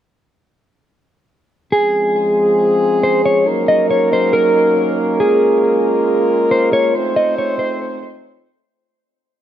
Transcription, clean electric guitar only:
1.72 2.99 G#4 loud
3.03 3.24 C5 medium
3.25 3.46 C#5 medium
3.68 3.89 D#5 medium
3.91 4.11 C#5 medium
4.13 4.33 C5 medium
4.33 5.16 A#4 medium
5.20 6.47 G#4 medium
6.51 6.72 C5 medium
6.73 6.94 C#5 medium
7.16 7.37 D#5 medium
7.38 7.59 C#5 medium
7.59 7.80 C5 medium

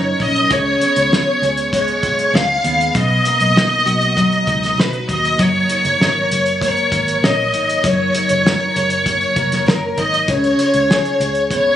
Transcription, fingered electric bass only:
0.00 0.14 F#1 medium
0.20 0.44 A#1 medium
0.51 0.75 C#2 loud
0.97 1.21 C#2 medium
1.42 2.03 C#2 medium
2.03 2.28 B1 medium
2.34 2.58 C#2 loud
2.64 2.89 D#2 medium
2.95 3.19 B1 loud
3.41 3.65 B1 loud
3.87 4.36 B1 medium
4.47 4.78 C#2 loud
4.78 5.03 B1 medium
5.09 5.34 D#2 medium
5.39 5.64 F#1 loud
5.85 5.97 F#1 loud
6.00 6.25 G#1 loud
6.31 6.80 F#1 medium
6.92 7.17 G#1 loud
7.23 7.53 A#1 loud
7.53 7.78 G#1 medium
7.84 8.09 F#1 loud
8.30 8.55 F#1 loud
8.76 9.25 F#1 loud
9.36 9.61 F1 medium
9.67 9.92 F#1 medium
9.98 10.23 G#1 medium
10.28 10.53 C#2 loud
10.74 10.99 C#2 medium
11.20 11.69 C#2 loud

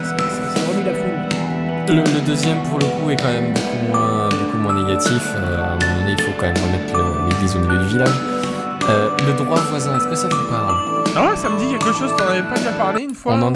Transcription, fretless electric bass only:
0.00 0.14 E1 loud
0.19 0.52 E1 medium
0.56 0.89 E1 medium
0.94 1.27 E1 medium
1.31 1.64 E1 loud
1.88 2.04 E1 medium
2.06 2.39 E1 medium
2.43 2.76 E1 medium
2.81 3.14 E1 loud
3.19 3.52 E1 medium
3.56 3.89 E1 loud
3.93 4.26 E1 loud
4.31 4.64 D2 medium
4.87 5.04 D2 medium
5.06 5.39 D2 medium
5.44 5.77 D2 medium
5.81 6.14 D2 loud
6.19 6.52 D2 medium
6.56 6.89 D2 medium
6.94 7.27 D2 loud
7.31 7.64 G1 loud
7.87 8.04 G1 medium
8.06 8.39 G1 loud
8.43 8.76 G1 medium
8.81 9.14 G1 loud
9.19 9.52 G1 medium
9.55 9.89 G1 loud
9.93 10.26 G1 medium
10.31 10.64 A1 medium
10.87 11.03 A1 loud
11.06 11.39 A1 loud
11.43 11.76 A1 medium
11.81 12.14 A1 loud
12.18 12.52 A1 medium
12.56 12.89 A1 loud
12.94 12.98 A1 medium

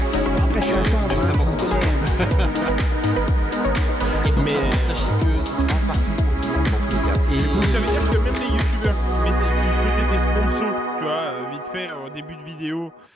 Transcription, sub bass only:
0.13 0.22 F#1 medium
0.26 0.34 F#1 medium
0.50 0.58 F#1 medium
0.74 0.82 F#1 medium
1.10 1.19 F#1 medium
1.23 1.31 F#2 medium
1.47 1.55 G#1 medium
1.71 1.79 G#1 medium
2.07 2.16 G#1 medium
2.19 2.28 G#2 medium
2.44 2.52 G#1 medium
2.68 2.76 G#1 medium
3.04 3.12 G#2 medium
3.16 3.24 G#1 medium
3.40 3.48 G#1 medium
3.65 3.73 G#1 medium
4.00 4.09 G#1 medium
4.13 4.21 G#1 medium
4.37 4.45 G#1 medium
4.61 4.69 G#1 medium
4.97 5.06 G#1 medium
5.10 5.18 G#2 medium
5.34 5.42 C#2 medium
5.58 5.66 C#2 medium
5.94 6.03 C#2 medium
6.07 6.15 G#1 medium
6.31 6.39 C#2 medium
6.55 6.63 C#2 medium
6.91 6.99 G#1 medium
7.03 7.11 C#2 medium
7.28 7.36 C#2 medium
7.52 7.60 C#2 medium
7.88 7.96 C#2 medium
8.00 8.08 C#2 medium
8.24 8.32 C#2 medium
8.48 8.57 C#2 medium
8.84 10.50 B1 medium

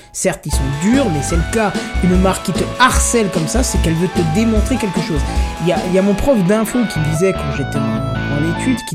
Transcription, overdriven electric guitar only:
0.53 0.72 A2 medium
0.53 0.73 E3 medium
0.53 0.72 A3 medium
0.72 0.92 A2 medium
0.72 0.93 E3 medium
0.72 0.93 A3 medium
0.92 1.11 A2 medium
0.92 1.12 E3 medium
0.92 1.12 A3 medium
1.12 1.32 A2 medium
1.12 1.32 E3 medium
1.12 1.33 A3 medium
1.33 1.51 A2 medium
1.33 1.53 E3 medium
1.33 1.53 A3 medium
1.52 1.72 A2 medium
1.52 1.73 E3 medium
1.52 1.73 A3 medium
1.73 1.95 A2 medium
1.73 1.96 E3 medium
1.73 1.95 A3 medium
1.95 2.12 A2 medium
1.95 2.13 E3 medium
1.95 2.13 A3 medium
2.13 2.33 A2 medium
2.13 2.33 E3 medium
2.13 2.34 A3 medium
2.33 2.53 A2 medium
2.33 2.53 E3 medium
2.33 2.54 A3 medium
2.54 2.73 A2 medium
2.54 2.73 E3 medium
2.54 2.73 A3 medium
2.73 2.92 A2 medium
2.73 2.92 E3 medium
2.73 2.93 A3 medium
2.93 3.12 A2 medium
2.93 3.13 E3 medium
2.93 3.13 A3 medium
3.13 3.32 A2 medium
3.13 3.34 E3 medium
3.13 3.33 A3 medium
3.33 3.51 A2 medium
3.33 3.54 E3 medium
3.33 3.53 A3 medium
3.52 3.73 A2 medium
3.52 3.74 E3 medium
3.52 3.75 A3 medium
3.75 3.94 A2 medium
3.75 3.96 E3 medium
3.75 3.95 A3 medium
3.95 4.12 A2 medium
3.95 4.14 E3 medium
3.95 4.14 A3 medium
4.14 4.33 A2 medium
4.14 4.35 E3 medium
4.14 4.34 A3 medium
4.34 4.54 A2 medium
4.34 4.56 E3 medium
4.34 4.55 A3 medium
4.56 4.74 A2 medium
4.56 4.76 E3 medium
4.56 4.76 A3 medium
4.75 4.95 A2 medium
4.75 4.97 E3 medium
4.75 4.96 A3 medium
4.96 5.13 A2 medium
4.96 5.14 E3 medium
4.96 5.14 A3 loud
5.14 5.34 A2 medium
5.14 5.35 E3 medium
5.14 5.35 A3 medium
5.34 5.53 E2 medium
5.34 5.54 B2 medium
5.34 5.54 E3 medium
5.55 5.74 E2 medium
5.55 5.75 B2 medium
5.55 5.76 E3 medium
5.76 5.94 E2 medium
5.76 5.94 B2 medium
5.76 5.95 E3 medium
5.95 6.14 E2 medium
5.95 6.15 B2 medium
5.95 6.15 E3 medium
6.15 6.34 E2 medium
6.15 6.35 B2 medium
6.15 6.35 E3 medium
6.35 6.55 E2 medium
6.35 6.56 B2 medium
6.35 6.56 E3 medium
6.56 6.75 E2 medium
6.56 6.76 B2 medium
6.56 6.76 E3 loud
6.76 6.95 E2 medium
6.76 6.95 B2 medium
6.76 6.96 E3 medium
6.95 7.14 A2 medium
7.15 muted overdriven electric guitar stroke medium
7.35 7.55 D3 medium
7.56 7.72 A2 medium
7.76 7.96 A3 medium
7.96 8.12 A2 medium
8.15 8.54 A2 loud
8.56 8.76 A2 loud
8.77 muted overdriven electric guitar stroke medium

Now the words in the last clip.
Certes, ils sont durs, mais c'est le cas. Une marque qui te harcèle comme ça, c'est qu'elle veut te démontrer quelque chose. Il y a, mon prof d'info qui me disait, quand j'étais en, en études, qui